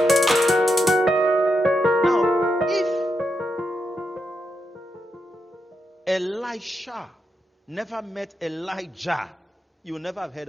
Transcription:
0, 0, Header, 1, 3, 480
1, 0, Start_track
1, 0, Key_signature, -5, "minor"
1, 0, Tempo, 387097
1, 1319, Time_signature, 4, 2, 24, 8
1, 12969, End_track
2, 0, Start_track
2, 0, Title_t, "Harp"
2, 0, Program_c, 0, 46
2, 0, Note_on_c, 0, 65, 82
2, 0, Note_on_c, 0, 70, 78
2, 0, Note_on_c, 0, 75, 106
2, 114, Note_on_c, 0, 73, 77
2, 361, Note_off_c, 0, 70, 0
2, 366, Note_on_c, 0, 70, 79
2, 601, Note_on_c, 0, 66, 80
2, 675, Note_off_c, 0, 65, 0
2, 1075, Note_off_c, 0, 66, 0
2, 1080, Note_on_c, 0, 66, 84
2, 1321, Note_off_c, 0, 75, 0
2, 1326, Note_on_c, 0, 75, 107
2, 2038, Note_off_c, 0, 73, 0
2, 2043, Note_on_c, 0, 73, 80
2, 2279, Note_off_c, 0, 70, 0
2, 2284, Note_on_c, 0, 70, 83
2, 2521, Note_on_c, 0, 65, 81
2, 2596, Note_off_c, 0, 66, 0
2, 2758, Note_on_c, 0, 69, 81
2, 2832, Note_off_c, 0, 70, 0
2, 2994, Note_on_c, 0, 70, 74
2, 3069, Note_off_c, 0, 69, 0
2, 3225, Note_off_c, 0, 75, 0
2, 3230, Note_on_c, 0, 75, 106
2, 3954, Note_off_c, 0, 73, 0
2, 3959, Note_on_c, 0, 73, 71
2, 4203, Note_off_c, 0, 70, 0
2, 4208, Note_on_c, 0, 70, 75
2, 4434, Note_off_c, 0, 65, 0
2, 4439, Note_on_c, 0, 65, 78
2, 4916, Note_off_c, 0, 65, 0
2, 4921, Note_on_c, 0, 65, 83
2, 5156, Note_on_c, 0, 72, 99
2, 5231, Note_off_c, 0, 73, 0
2, 5442, Note_off_c, 0, 75, 0
2, 5882, Note_off_c, 0, 70, 0
2, 5887, Note_on_c, 0, 70, 80
2, 6127, Note_on_c, 0, 69, 80
2, 6201, Note_off_c, 0, 70, 0
2, 6357, Note_off_c, 0, 65, 0
2, 6362, Note_on_c, 0, 65, 81
2, 6604, Note_off_c, 0, 69, 0
2, 6609, Note_on_c, 0, 69, 94
2, 6850, Note_on_c, 0, 70, 77
2, 6925, Note_off_c, 0, 69, 0
2, 7080, Note_on_c, 0, 75, 106
2, 7611, Note_off_c, 0, 72, 0
2, 7794, Note_on_c, 0, 73, 77
2, 8041, Note_off_c, 0, 70, 0
2, 8046, Note_on_c, 0, 70, 80
2, 8280, Note_on_c, 0, 66, 80
2, 8354, Note_off_c, 0, 65, 0
2, 8755, Note_off_c, 0, 66, 0
2, 8760, Note_on_c, 0, 66, 85
2, 9292, Note_off_c, 0, 75, 0
2, 10165, Note_off_c, 0, 73, 0
2, 10676, Note_off_c, 0, 70, 0
2, 11781, Note_off_c, 0, 66, 0
2, 12969, End_track
3, 0, Start_track
3, 0, Title_t, "Drums"
3, 120, Note_on_c, 9, 42, 60
3, 199, Note_off_c, 9, 42, 0
3, 199, Note_on_c, 9, 42, 60
3, 280, Note_off_c, 9, 42, 0
3, 280, Note_on_c, 9, 42, 60
3, 359, Note_off_c, 9, 42, 0
3, 359, Note_on_c, 9, 42, 66
3, 360, Note_on_c, 9, 39, 112
3, 440, Note_off_c, 9, 42, 0
3, 440, Note_on_c, 9, 42, 66
3, 484, Note_off_c, 9, 39, 0
3, 520, Note_off_c, 9, 42, 0
3, 520, Note_on_c, 9, 42, 62
3, 600, Note_off_c, 9, 42, 0
3, 600, Note_on_c, 9, 42, 70
3, 724, Note_off_c, 9, 42, 0
3, 840, Note_on_c, 9, 42, 47
3, 960, Note_off_c, 9, 42, 0
3, 960, Note_on_c, 9, 42, 76
3, 1080, Note_off_c, 9, 42, 0
3, 1080, Note_on_c, 9, 42, 70
3, 1204, Note_off_c, 9, 42, 0
3, 12969, End_track
0, 0, End_of_file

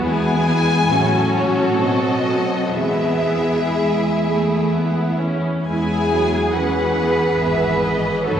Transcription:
0, 0, Header, 1, 6, 480
1, 0, Start_track
1, 0, Key_signature, 4, "major"
1, 0, Tempo, 881057
1, 27, Time_signature, 3, 2, 24, 8
1, 988, Tempo, 985222
1, 1948, Tempo, 940439
1, 2908, Tempo, 869565
1, 4415, End_track
2, 0, Start_track
2, 0, Title_t, "Violin section"
2, 0, Program_c, 0, 48
2, 29, Note_on_c, 0, 80, 77
2, 716, Note_off_c, 0, 80, 0
2, 737, Note_on_c, 0, 73, 58
2, 988, Note_off_c, 0, 73, 0
2, 995, Note_on_c, 0, 75, 55
2, 1464, Note_on_c, 0, 76, 59
2, 1470, Note_off_c, 0, 75, 0
2, 2652, Note_off_c, 0, 76, 0
2, 2904, Note_on_c, 0, 80, 63
2, 3378, Note_off_c, 0, 80, 0
2, 3393, Note_on_c, 0, 78, 49
2, 3871, Note_on_c, 0, 76, 50
2, 3874, Note_off_c, 0, 78, 0
2, 4107, Note_on_c, 0, 75, 54
2, 4109, Note_off_c, 0, 76, 0
2, 4341, Note_on_c, 0, 73, 50
2, 4347, Note_off_c, 0, 75, 0
2, 4415, Note_off_c, 0, 73, 0
2, 4415, End_track
3, 0, Start_track
3, 0, Title_t, "Violin section"
3, 0, Program_c, 1, 48
3, 31, Note_on_c, 1, 68, 45
3, 32, Note_on_c, 1, 64, 39
3, 488, Note_off_c, 1, 64, 0
3, 488, Note_off_c, 1, 68, 0
3, 499, Note_on_c, 1, 66, 39
3, 500, Note_on_c, 1, 69, 41
3, 1463, Note_on_c, 1, 64, 39
3, 1463, Note_on_c, 1, 68, 42
3, 1468, Note_off_c, 1, 66, 0
3, 1469, Note_off_c, 1, 69, 0
3, 2779, Note_off_c, 1, 64, 0
3, 2800, Note_off_c, 1, 68, 0
3, 2916, Note_on_c, 1, 64, 35
3, 2917, Note_on_c, 1, 68, 39
3, 3384, Note_off_c, 1, 64, 0
3, 3385, Note_off_c, 1, 68, 0
3, 3408, Note_on_c, 1, 68, 33
3, 3409, Note_on_c, 1, 71, 37
3, 3874, Note_off_c, 1, 71, 0
3, 3881, Note_on_c, 1, 71, 42
3, 4341, Note_off_c, 1, 71, 0
3, 4348, Note_on_c, 1, 66, 36
3, 4349, Note_on_c, 1, 69, 39
3, 4352, Note_off_c, 1, 68, 0
3, 4415, Note_off_c, 1, 66, 0
3, 4415, Note_off_c, 1, 69, 0
3, 4415, End_track
4, 0, Start_track
4, 0, Title_t, "Viola section"
4, 0, Program_c, 2, 48
4, 0, Note_on_c, 2, 59, 45
4, 33, Note_on_c, 2, 56, 43
4, 489, Note_off_c, 2, 56, 0
4, 496, Note_on_c, 2, 54, 47
4, 497, Note_off_c, 2, 59, 0
4, 498, Note_on_c, 2, 61, 42
4, 987, Note_on_c, 2, 60, 35
4, 990, Note_off_c, 2, 61, 0
4, 1456, Note_off_c, 2, 60, 0
4, 1464, Note_on_c, 2, 59, 38
4, 1466, Note_on_c, 2, 56, 38
4, 1467, Note_off_c, 2, 54, 0
4, 1892, Note_off_c, 2, 59, 0
4, 1893, Note_off_c, 2, 56, 0
4, 1949, Note_on_c, 2, 56, 40
4, 2175, Note_off_c, 2, 56, 0
4, 2197, Note_on_c, 2, 57, 44
4, 2434, Note_off_c, 2, 57, 0
4, 2435, Note_on_c, 2, 59, 39
4, 2674, Note_on_c, 2, 61, 43
4, 2675, Note_off_c, 2, 59, 0
4, 2909, Note_off_c, 2, 61, 0
4, 2911, Note_on_c, 2, 59, 34
4, 2916, Note_on_c, 2, 56, 38
4, 3142, Note_off_c, 2, 56, 0
4, 3153, Note_on_c, 2, 54, 39
4, 3381, Note_off_c, 2, 59, 0
4, 3399, Note_on_c, 2, 52, 36
4, 3401, Note_off_c, 2, 54, 0
4, 3401, Note_on_c, 2, 61, 36
4, 3641, Note_on_c, 2, 59, 39
4, 3643, Note_off_c, 2, 61, 0
4, 3872, Note_off_c, 2, 59, 0
4, 3873, Note_off_c, 2, 52, 0
4, 3880, Note_on_c, 2, 52, 33
4, 3881, Note_on_c, 2, 59, 39
4, 4341, Note_off_c, 2, 52, 0
4, 4341, Note_off_c, 2, 59, 0
4, 4352, Note_on_c, 2, 63, 38
4, 4355, Note_on_c, 2, 54, 36
4, 4415, Note_off_c, 2, 54, 0
4, 4415, Note_off_c, 2, 63, 0
4, 4415, End_track
5, 0, Start_track
5, 0, Title_t, "Cello section"
5, 0, Program_c, 3, 48
5, 35, Note_on_c, 3, 40, 45
5, 490, Note_off_c, 3, 40, 0
5, 500, Note_on_c, 3, 45, 46
5, 981, Note_off_c, 3, 45, 0
5, 996, Note_on_c, 3, 47, 42
5, 1471, Note_off_c, 3, 47, 0
5, 1473, Note_on_c, 3, 40, 38
5, 2785, Note_off_c, 3, 40, 0
5, 2915, Note_on_c, 3, 64, 39
5, 3142, Note_off_c, 3, 64, 0
5, 3163, Note_on_c, 3, 68, 39
5, 3406, Note_off_c, 3, 68, 0
5, 3406, Note_on_c, 3, 71, 49
5, 4349, Note_on_c, 3, 69, 41
5, 4351, Note_off_c, 3, 71, 0
5, 4415, Note_off_c, 3, 69, 0
5, 4415, End_track
6, 0, Start_track
6, 0, Title_t, "Double bass section"
6, 0, Program_c, 4, 48
6, 2912, Note_on_c, 4, 40, 38
6, 3858, Note_off_c, 4, 40, 0
6, 3881, Note_on_c, 4, 32, 38
6, 4342, Note_off_c, 4, 32, 0
6, 4358, Note_on_c, 4, 30, 39
6, 4415, Note_off_c, 4, 30, 0
6, 4415, End_track
0, 0, End_of_file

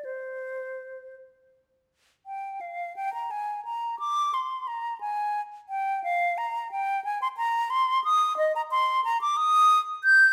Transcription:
0, 0, Header, 1, 2, 480
1, 0, Start_track
1, 0, Tempo, 736196
1, 27, Time_signature, 6, 3, 24, 8
1, 1466, Tempo, 695249
1, 2426, Tempo, 681818
1, 4826, Tempo, 665188
1, 7193, End_track
2, 0, Start_track
2, 0, Title_t, "Flute"
2, 0, Program_c, 0, 73
2, 31, Note_on_c, 0, 72, 51
2, 751, Note_off_c, 0, 72, 0
2, 1475, Note_on_c, 0, 79, 65
2, 1715, Note_on_c, 0, 77, 64
2, 1725, Note_off_c, 0, 79, 0
2, 1952, Note_off_c, 0, 77, 0
2, 1960, Note_on_c, 0, 79, 69
2, 2072, Note_off_c, 0, 79, 0
2, 2081, Note_on_c, 0, 82, 69
2, 2198, Note_on_c, 0, 80, 77
2, 2208, Note_off_c, 0, 82, 0
2, 2428, Note_off_c, 0, 80, 0
2, 2432, Note_on_c, 0, 82, 75
2, 2669, Note_off_c, 0, 82, 0
2, 2676, Note_on_c, 0, 86, 86
2, 2918, Note_on_c, 0, 84, 68
2, 2929, Note_off_c, 0, 86, 0
2, 3155, Note_on_c, 0, 82, 74
2, 3166, Note_off_c, 0, 84, 0
2, 3384, Note_off_c, 0, 82, 0
2, 3388, Note_on_c, 0, 80, 82
2, 3672, Note_off_c, 0, 80, 0
2, 3870, Note_on_c, 0, 79, 84
2, 4111, Note_off_c, 0, 79, 0
2, 4115, Note_on_c, 0, 77, 88
2, 4354, Note_on_c, 0, 82, 77
2, 4365, Note_off_c, 0, 77, 0
2, 4587, Note_off_c, 0, 82, 0
2, 4592, Note_on_c, 0, 79, 84
2, 4820, Note_off_c, 0, 79, 0
2, 4824, Note_on_c, 0, 80, 89
2, 4944, Note_off_c, 0, 80, 0
2, 4949, Note_on_c, 0, 84, 87
2, 4992, Note_off_c, 0, 84, 0
2, 5059, Note_on_c, 0, 82, 94
2, 5298, Note_on_c, 0, 84, 96
2, 5308, Note_off_c, 0, 82, 0
2, 5539, Note_off_c, 0, 84, 0
2, 5543, Note_on_c, 0, 87, 106
2, 5778, Note_off_c, 0, 87, 0
2, 5782, Note_on_c, 0, 75, 101
2, 5905, Note_off_c, 0, 75, 0
2, 5914, Note_on_c, 0, 82, 92
2, 5958, Note_off_c, 0, 82, 0
2, 6026, Note_on_c, 0, 84, 99
2, 6261, Note_off_c, 0, 84, 0
2, 6266, Note_on_c, 0, 82, 104
2, 6383, Note_off_c, 0, 82, 0
2, 6387, Note_on_c, 0, 86, 101
2, 6501, Note_on_c, 0, 87, 123
2, 6512, Note_off_c, 0, 86, 0
2, 6809, Note_off_c, 0, 87, 0
2, 6985, Note_on_c, 0, 91, 111
2, 7193, Note_off_c, 0, 91, 0
2, 7193, End_track
0, 0, End_of_file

